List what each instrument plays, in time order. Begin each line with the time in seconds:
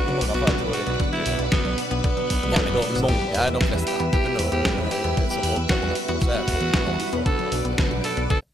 Already playing: alto saxophone F#4, string machine B4 D5 F#5 D6
0.08 analog polysynth B2 F#3 B3 D4 B4, synth arpeggio sound F#3, closed hi-hat
0.21 analog synth bass B1, open hi-hat
0.34 analog synth bass B1, synth arpeggio sound B3, alto saxophone F#4, closed hi-hat
0.47 analog polysynth B2 F#3 B3 D4 B4, synth arpeggio sound D3, kick, snare, closed hi-hat
0.60 analog synth bass B1, synth arpeggio sound F#3, closed hi-hat
0.73 alto saxophone F#4, open hi-hat
0.87 analog synth bass B1, analog polysynth B2 F#3 B3 D4 B4, synth arpeggio sound B3, closed hi-hat
1.00 synth arpeggio sound D3, string machine E6, kick, closed hi-hat
1.13 synth arpeggio sound F#3, alto saxophone E4, closed hi-hat
1.26 analog synth bass B1, analog polysynth B2 F#3 B3 D4 B4, open hi-hat
1.39 analog synth bass B1, synth arpeggio sound B3, closed hi-hat
1.52 synth arpeggio sound D3, alto saxophone B3, kick, snare, closed hi-hat
1.65 analog synth bass B1, analog polysynth B2 F#3 B3 D4 B4, synth arpeggio sound F#3, closed hi-hat
1.78 open hi-hat
1.91 analog synth bass B1, synth arpeggio sound B3, alto saxophone B3, closed hi-hat
2.04 synth arpeggio sound D3, kick, closed hi-hat
2.17 analog polysynth B2 F#3 B3 D4 B4, synth arpeggio sound F#3, closed hi-hat
2.30 analog synth bass B1, kick, open hi-hat
2.43 analog synth bass B1, synth arpeggio sound B3, closed hi-hat
2.56 analog polysynth B2 F#3 B3 D4 D5, synth arpeggio sound D3, kick, snare, closed hi-hat
2.69 analog synth bass F#1, analog polysynth B2 F#3 B3 D4 D5, synth arpeggio sound F#3, closed hi-hat
2.82 open hi-hat
2.95 analog synth bass A1, synth arpeggio sound B3, closed hi-hat
3.08 synth arpeggio sound E3, alto saxophone G4, string machine E5 B5, kick, closed hi-hat, crash
3.21 synth arpeggio sound G3, closed hi-hat
3.35 analog synth bass E2, analog polysynth G3 B3 E4 B4, open hi-hat
3.48 analog synth bass E2, synth arpeggio sound B3, closed hi-hat
3.61 synth arpeggio sound E3, kick, snare, closed hi-hat
3.74 analog synth bass E2, synth arpeggio sound G3, analog polysynth G3 B3 E4 B4, closed hi-hat
3.87 alto saxophone G4, open hi-hat
4.00 analog synth bass E2, synth arpeggio sound B3, closed hi-hat
4.13 synth arpeggio sound E3, alto saxophone G4, kick, closed hi-hat
4.26 synth arpeggio sound G3, analog polysynth G3 B3 E4 B4, closed hi-hat
4.39 analog synth bass E2, open hi-hat
4.52 analog synth bass E2, synth arpeggio sound B3, alto saxophone G4, closed hi-hat
4.65 analog polysynth G3 B3 E4 B4, kick, snare, closed hi-hat
4.78 analog synth bass E2, synth arpeggio sound G3, closed hi-hat
4.91 synth arpeggio sound E3, alto saxophone G4, open hi-hat
5.04 analog synth bass E2, analog polysynth G3 B3 E4 B4, synth arpeggio sound B3, closed hi-hat
5.17 synth arpeggio sound E3, string machine F#6, kick, closed hi-hat
5.30 synth arpeggio sound G3, alto saxophone G4, closed hi-hat
5.43 analog synth bass E2, analog polysynth G3 B3 E4 B4, open hi-hat
5.56 analog synth bass E2, synth arpeggio sound B3, closed hi-hat
5.69 synth arpeggio sound E3, alto saxophone F#4, kick, snare, closed hi-hat
5.82 analog synth bass E2, analog polysynth G3 B3 E4 B4, synth arpeggio sound G3, closed hi-hat
5.95 open hi-hat
6.08 analog synth bass E2, synth arpeggio sound B3, alto saxophone F#4, closed hi-hat
6.22 synth arpeggio sound E3, kick, closed hi-hat
6.35 synth arpeggio sound G3, analog polysynth G3 B3 E4 B4, closed hi-hat
6.48 analog synth bass E1, kick, open hi-hat
6.61 analog synth bass E2, synth arpeggio sound B3, closed hi-hat
6.74 analog polysynth G3 B3 E4 B4, kick, snare, closed hi-hat
6.87 analog synth bass E2, synth arpeggio sound G3, closed hi-hat
7.00 synth arpeggio sound E3, open hi-hat
7.13 analog synth bass E2, analog polysynth B2 F#3 B3 D4 B4, synth arpeggio sound B3, closed hi-hat
7.26 synth arpeggio sound D3, alto saxophone A4, string machine B4 D5 F#5 D6, kick, closed hi-hat
7.39 synth arpeggio sound F#3, closed hi-hat
7.52 analog synth bass B1, analog polysynth B2 F#3 B3 D4 B4, open hi-hat
7.65 analog synth bass B1, synth arpeggio sound B3, closed hi-hat
7.78 synth arpeggio sound D3, kick, snare, closed hi-hat
7.91 analog synth bass B1, analog polysynth B2 F#3 B3 D4 B4, synth arpeggio sound F#3, closed hi-hat
8.04 alto saxophone A4, open hi-hat
8.17 analog synth bass B1, synth arpeggio sound B3, closed hi-hat
8.30 synth arpeggio sound D3, alto saxophone A4, kick, closed hi-hat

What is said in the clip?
nog. I många fall tror jag det är nyckeln till hela framgången. Ja, men det är ju många, de flesta entreprenörer Ja. eh, som orkar hålla på så här har ju någon form av eh,